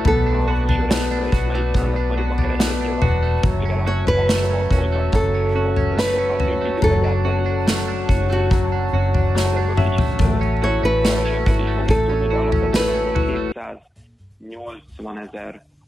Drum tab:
SD |----o-------o---|----o-------o---|----o-------o---|----o-------o---|
T2 |----------------|----------------|--------------o-|----------------|
FT |o--o----o--o--o-|o--o----o--o--o-|o-------o--o---o|o-------o--o--o-|
BD |------o-o-------|o-----o-o-------|------o-o-------|o-----o-o-------|